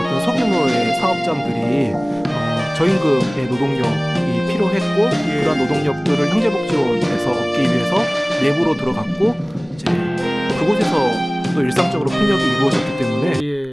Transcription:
0.00 0.30 A#2 medium
0.00 0.36 F3 soft
0.00 1.25 F3 soft
0.00 0.02 C#4 soft
0.00 0.32 C#4 soft
0.00 0.33 C#4 soft
0.00 0.31 F4 soft
0.00 2.21 A#4 medium
0.05 0.39 D#5 medium
0.34 1.27 C3 medium
0.34 1.29 C4 soft
0.34 1.63 F5 medium
0.34 snare soft
0.51 snare soft
0.66 1.28 G3 soft
0.66 snare soft
0.81 high tom soft
0.98 1.29 F4 soft
0.98 high tom medium
1.13 mid tom soft
1.29 2.22 A#2 medium
1.29 2.24 G#3 soft
1.29 2.24 D4 soft
1.29 mid tom medium
1.45 mid tom medium
1.61 2.23 F3 soft
1.61 1.92 D5 soft
1.61 mid tom medium
1.77 floor tom medium
1.93 2.24 D4 soft
1.93 2.23 F5 soft
1.93 floor tom medium
2.09 floor tom medium
2.25 3.16 D#2 medium
2.25 4.13 D#3 soft
2.25 4.12 D#3 medium
2.25 4.14 A#3 soft
2.25 2.61 D#5 medium
2.25 6.02 G5 medium
2.25 kick medium
2.25 crash medium
2.57 3.19 D#4 soft
2.57 2.92 D5 medium
2.57 closed hi-hat soft
2.88 3.50 G4 soft
2.88 3.53 C5 medium
2.88 kick medium
2.88 closed hi-hat medium
3.20 3.80 C2 medium
3.20 3.82 D#4 soft
3.20 snare medium
3.20 closed hi-hat medium
3.51 4.13 G4 soft
3.51 3.86 A#4 medium
3.51 closed hi-hat soft
3.83 4.14 D#2 medium
3.83 4.14 D#4 soft
3.83 4.18 D5 medium
3.83 kick medium
3.83 closed hi-hat medium
4.14 5.07 F2 medium
4.14 6.03 F3 medium
4.14 4.77 F3 medium
4.14 6.04 G#3 soft
4.14 4.82 C5 medium
4.14 kick medium
4.14 closed hi-hat medium
4.47 5.09 G#4 soft
4.47 closed hi-hat soft
4.79 6.02 F3 soft
4.79 5.14 D#5 medium
4.79 snare soft
4.79 closed hi-hat medium
5.11 5.71 D2 medium
5.11 5.73 G#4 soft
5.11 5.83 F5 medium
5.11 snare loud
5.11 closed hi-hat medium
5.42 6.04 C4 soft
5.42 closed hi-hat soft
5.74 6.04 G#1 medium
5.74 6.05 G#4 soft
5.74 closed hi-hat medium
6.05 6.97 A#1 medium
6.05 7.94 D3 medium
6.05 7.94 A#3 soft
6.05 6.67 A#3 medium
6.05 7.94 F4 medium
6.05 6.37 D5 medium
6.05 kick medium
6.05 closed hi-hat medium
6.38 7.00 F4 soft
6.38 6.73 C5 medium
6.38 closed hi-hat soft
6.69 7.31 A#3 medium
6.69 7.05 A#4 medium
6.69 kick medium
6.69 snare soft
6.69 closed hi-hat medium
7.01 7.61 G1 medium
7.01 7.63 F4 medium
7.01 9.24 D5 medium
7.01 snare medium
7.01 closed hi-hat medium
7.33 7.94 A#3 medium
7.33 closed hi-hat soft
7.65 7.95 A#1 medium
7.65 7.95 F4 soft
7.65 kick medium
7.65 closed hi-hat medium
7.97 kick medium
7.97 snare soft
7.97 crash medium
8.14 snare soft
8.29 snare medium
8.44 high tom medium
8.60 high tom medium
8.75 mid tom medium
8.91 mid tom medium
9.07 mid tom medium
9.23 mid tom medium
9.39 floor tom medium
9.55 floor tom medium
9.70 floor tom medium
9.86 11.41 F1 medium
9.86 11.75 F3 medium
9.86 11.73 F3 medium
9.86 11.75 G#3 medium
9.86 11.75 G5 medium
9.86 kick loud
9.86 crash medium
10.17 10.80 C4 medium
10.17 10.53 A#4 medium
10.17 closed hi-hat medium
10.50 11.73 G#4 medium
10.50 10.82 C5 medium
10.50 kick medium
10.50 snare soft
10.50 closed hi-hat medium
10.81 11.73 C4 medium
10.81 11.41 G5 medium
10.81 snare loud
10.81 closed hi-hat medium
11.12 closed hi-hat medium
11.44 11.74 A#1 medium
11.44 kick medium
11.44 closed hi-hat medium
11.76 13.31 C2 loud
11.76 13.40 C3 medium
11.76 13.40 D#3 medium
11.76 13.40 C4 medium
11.76 13.40 G4 medium
11.76 11.92 F5 loud
11.76 kick medium
11.76 closed hi-hat loud
12.07 13.31 G3 medium
12.07 12.75 D#5 loud
12.07 closed hi-hat medium
12.40 13.40 D#4 medium
12.40 closed hi-hat medium
12.71 13.40 G4 medium
12.71 13.40 C5 medium
12.71 snare loud
12.71 closed hi-hat loud
13.02 closed hi-hat medium
13.34 13.40 G1 medium
13.34 closed hi-hat medium

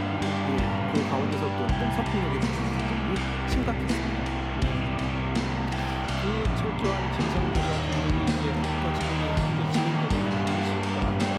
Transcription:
0.00 0.17 G2 medium
0.00 0.55 G2 medium
0.00 0.56 D3 medium
0.00 0.59 G3 medium
0.00 0.56 A#3 medium
0.00 0.58 D4 medium
0.00 0.57 G4 medium
0.21 1.64 G2 medium
0.21 ride medium
0.57 1.31 D3 medium
0.57 1.69 G3 medium
0.57 1.30 A#3 medium
0.57 1.70 D4 medium
0.57 1.72 G4 medium
0.57 kick medium
0.57 ride medium
0.61 1.31 G2 medium
0.95 snare medium
0.95 ride medium
1.32 ride medium
1.68 2.02 C2 medium
1.68 2.82 C3 medium
1.68 2.80 E3 medium
1.68 2.80 G3 loud
1.68 2.79 E4 loud
1.68 kick medium
1.68 ride medium
1.72 2.78 G4 medium
2.05 3.12 C2 medium
2.05 ride medium
2.42 snare loud
2.42 ride medium
2.78 3.88 E3 medium
2.78 3.90 G3 medium
2.78 3.87 E4 medium
2.78 3.92 G4 medium
2.78 ride medium
2.82 3.87 C3 medium
3.16 4.58 C2 medium
3.16 ride medium
3.52 kick medium
3.52 ride medium
3.88 4.60 C3 medium
3.88 4.60 E3 medium
3.88 4.65 G3 medium
3.88 4.61 E4 medium
3.88 4.66 G4 medium
3.88 snare loud
3.88 ride medium
4.26 ride medium
4.62 4.96 C2 medium
4.62 5.70 C3 medium
4.62 5.71 E3 medium
4.62 5.72 G3 medium
4.62 5.72 E4 medium
4.62 kick medium
4.62 ride medium
4.66 5.72 G4 medium
4.99 6.05 C2 medium
4.99 ride medium
5.35 snare medium
5.35 ride medium
5.72 6.81 E3 medium
5.72 6.81 G3 medium
5.72 6.81 E4 medium
5.72 6.80 G4 medium
5.72 ride medium
5.76 6.80 C3 medium
6.08 6.43 C2 medium
6.08 ride medium
6.45 6.78 A#1 medium
6.45 kick medium
6.45 ride medium
6.81 7.15 C2 medium
6.81 7.53 C3 medium
6.81 7.53 E3 medium
6.81 7.53 G3 medium
6.81 7.54 E4 medium
6.81 7.55 G4 medium
6.81 snare soft
7.18 7.52 D2 medium
7.18 snare medium
7.37 kick medium
7.53 8.98 D#2 medium
7.53 8.62 D#3 medium
7.53 8.66 G3 medium
7.53 8.65 A#3 medium
7.53 8.63 D#4 medium
7.53 8.63 G4 loud
7.53 kick loud
7.53 crash medium
7.53 tambourine soft
7.73 tambourine medium
7.92 ride medium
8.10 kick medium
8.10 tambourine soft
8.27 snare loud
8.27 ride medium
8.27 tambourine loud
8.63 9.72 D#3 medium
8.63 9.74 G3 medium
8.63 9.73 A#3 medium
8.63 9.72 D#4 medium
8.63 9.77 G4 medium
8.63 ride medium
8.63 tambourine medium
9.00 9.35 D#2 medium
9.00 ride medium
9.19 tambourine soft
9.37 10.07 D#3 medium
9.37 kick medium
9.37 ride medium
9.37 tambourine medium
9.73 10.08 D#3 medium
9.73 10.11 G3 medium
9.73 10.09 A#3 medium
9.73 10.10 D#4 medium
9.73 10.13 G4 medium
9.73 snare medium
9.73 ride medium
9.73 tambourine loud
9.93 tambourine soft
10.09 11.18 G2 medium
10.09 11.37 G2 medium
10.09 11.18 D3 loud
10.09 11.20 G3 medium
10.09 11.19 A#3 loud
10.09 11.21 D4 medium
10.09 kick loud
10.09 ride medium
10.09 tambourine medium
10.13 11.22 G4 loud
10.30 snare soft
10.47 ride medium
10.47 tambourine soft
10.65 tambourine medium
10.83 ride medium
11.01 kick medium
11.01 tambourine soft
11.19 11.37 G2 medium
11.19 11.37 D3 medium
11.19 11.37 G3 medium
11.19 11.37 A#3 medium
11.19 11.37 D4 medium
11.19 11.37 G4 medium
11.19 snare medium
11.19 ride medium
11.19 tambourine medium

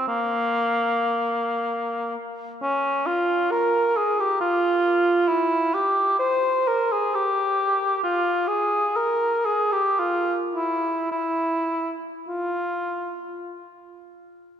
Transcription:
0.07 2.14 A#3 medium
2.62 3.08 C#4 medium
3.06 3.53 F4 medium
3.51 3.98 A#4 medium
3.97 4.21 G#4 medium
4.20 4.40 G4 medium
4.41 5.30 F4 medium
5.28 5.75 E4 medium
5.74 6.18 G4 medium
6.19 6.69 C5 medium
6.67 6.93 A#4 medium
6.92 7.16 G#4 medium
7.15 8.02 G4 medium
8.03 8.49 F4 medium
8.48 8.97 G#4 medium
8.96 9.47 A#4 soft
9.45 9.74 G#4 medium
9.72 10.01 G4 soft
9.99 10.38 F4 soft
10.54 11.10 E4 soft
11.12 11.91 E4 soft
12.28 13.38 F4 soft

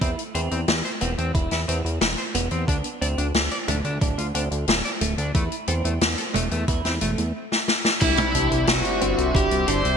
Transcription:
0.01 0.16 E2 loud
0.01 0.10 C4 medium
0.01 0.21 E4 medium
0.01 kick loud
0.01 closed hi-hat medium
0.19 closed hi-hat medium
0.35 0.49 E2 medium
0.35 0.55 C4 loud
0.35 0.40 C5 medium
0.35 closed hi-hat medium
0.51 0.66 E2 medium
0.51 0.60 C4 medium
0.51 closed hi-hat medium
0.68 0.82 E2 loud
0.68 snare loud
0.68 closed hi-hat medium
0.85 0.90 C5 medium
0.85 closed hi-hat medium
1.01 1.16 E1 medium
1.01 1.13 B3 medium
1.01 1.10 C4 medium
1.01 closed hi-hat loud
1.18 1.32 E2 medium
1.18 1.31 C4 loud
1.18 closed hi-hat medium
1.35 1.49 E1 loud
1.35 1.55 E4 medium
1.35 kick loud
1.35 closed hi-hat medium
1.51 1.66 E2 medium
1.51 1.60 E4 medium
1.51 snare soft
1.51 closed hi-hat soft
1.68 1.82 E2 medium
1.68 1.80 C4 medium
1.68 1.77 C4 medium
1.68 closed hi-hat medium
1.85 1.99 E2 medium
1.85 closed hi-hat medium
2.01 2.16 E1 loud
2.01 2.07 E4 medium
2.01 snare loud
2.01 closed hi-hat medium
2.18 2.23 C5 medium
2.18 closed hi-hat soft
2.35 2.49 E1 medium
2.35 2.47 B3 medium
2.35 closed hi-hat loud
2.51 2.66 E2 medium
2.51 2.64 C4 loud
2.51 closed hi-hat medium
2.68 2.82 D2 medium
2.68 2.88 D4 medium
2.68 2.76 D4 medium
2.68 kick loud
2.68 closed hi-hat medium
2.84 closed hi-hat medium
3.01 3.16 D2 medium
3.01 3.21 C4 loud
3.01 3.07 D5 medium
3.01 closed hi-hat medium
3.18 3.32 D2 medium
3.18 3.26 D4 medium
3.18 closed hi-hat medium
3.34 3.49 D2 loud
3.34 snare loud
3.34 closed hi-hat medium
3.51 3.57 D5 medium
3.51 closed hi-hat medium
3.68 3.82 D1 medium
3.68 3.80 A3 loud
3.68 3.76 D4 medium
3.68 closed hi-hat medium
3.68 mid tom medium
3.85 3.99 D2 medium
3.85 3.97 D4 medium
3.85 closed hi-hat soft
4.01 4.16 D1 loud
4.01 4.21 D4 medium
4.01 kick loud
4.01 closed hi-hat medium
4.18 4.32 D2 medium
4.18 4.27 F4 medium
4.18 closed hi-hat medium
4.35 4.49 D2 medium
4.35 4.47 C4 medium
4.35 4.43 D4 medium
4.35 closed hi-hat medium
4.51 4.66 D2 medium
4.51 closed hi-hat soft
4.68 4.82 D1 loud
4.68 4.73 F4 medium
4.68 snare loud
4.68 closed hi-hat medium
4.85 4.90 D5 medium
4.85 closed hi-hat medium
5.01 5.16 D1 medium
5.01 5.13 A3 loud
5.01 closed hi-hat medium
5.18 5.32 D2 medium
5.18 5.31 D4 loud
5.18 closed hi-hat medium
5.35 5.49 E2 medium
5.35 5.43 A3 medium
5.35 5.54 E4 medium
5.35 kick loud
5.35 closed hi-hat medium
5.52 closed hi-hat medium
5.68 5.82 E2 medium
5.68 5.88 C4 loud
5.68 5.73 A4 medium
5.68 closed hi-hat loud
5.85 5.99 E2 medium
5.85 5.93 A3 medium
5.85 closed hi-hat medium
6.01 6.16 E2 loud
6.01 snare loud
6.01 closed hi-hat medium
6.18 6.23 A4 medium
6.18 closed hi-hat medium
6.34 6.49 E1 medium
6.34 6.47 A3 loud
6.34 6.43 A3 medium
6.34 closed hi-hat loud
6.34 mid tom medium
6.51 6.66 E2 medium
6.51 6.64 A3 loud
6.51 closed hi-hat medium
6.68 6.82 E2 loud
6.68 6.88 E4 medium
6.68 kick loud
6.68 closed hi-hat medium
6.85 6.99 E2 medium
6.85 6.93 C4 medium
6.85 snare soft
6.85 closed hi-hat medium
7.01 7.16 E1 medium
7.01 7.21 A3 medium
7.01 7.10 A3 medium
7.01 closed hi-hat loud
7.18 7.32 E2 medium
7.18 closed hi-hat medium
7.52 snare medium
7.68 snare medium
7.85 snare medium
8.01 8.16 C2 loud
8.01 8.98 G3 medium
8.01 8.98 C4 medium
8.01 8.98 D4 medium
8.01 8.68 E4 medium
8.01 8.21 E4 medium
8.01 8.98 E4 medium
8.01 8.68 E4 loud
8.01 8.98 G4 loud
8.01 9.96 C5 medium
8.01 9.96 D5 medium
8.01 9.96 E5 medium
8.01 9.96 D6 medium
8.01 kick loud
8.01 closed hi-hat medium
8.01 crash loud
8.01 sub drop medium
8.17 closed hi-hat medium
8.17 mid tom loud
8.35 8.49 C2 medium
8.35 8.55 D4 loud
8.35 closed hi-hat loud
8.52 8.66 C2 medium
8.52 closed hi-hat medium
8.67 8.82 C2 loud
8.67 9.35 F#4 medium
8.67 9.34 F#4 loud
8.67 snare loud
8.67 closed hi-hat medium
8.85 closed hi-hat medium
9.01 9.16 G1 medium
9.01 9.64 G3 loud
9.01 9.13 C4 loud
9.01 9.64 C4 medium
9.01 9.64 D4 medium
9.01 9.64 E4 medium
9.01 closed hi-hat loud
9.18 9.32 C2 medium
9.18 closed hi-hat medium
9.35 9.49 G1 loud
9.35 9.55 E4 medium
9.35 9.69 G4 loud
9.35 9.68 G4 loud
9.35 kick loud
9.35 closed hi-hat medium
9.51 9.66 C2 medium
9.51 closed hi-hat medium
9.68 9.82 G1 loud
9.68 9.96 G3 medium
9.68 9.96 C4 medium
9.68 9.80 D4 medium
9.68 9.96 D4 medium
9.68 9.96 E4 medium
9.68 9.96 G4 loud
9.68 9.96 C5 loud
9.68 closed hi-hat loud
9.85 9.96 C2 medium
9.85 closed hi-hat medium

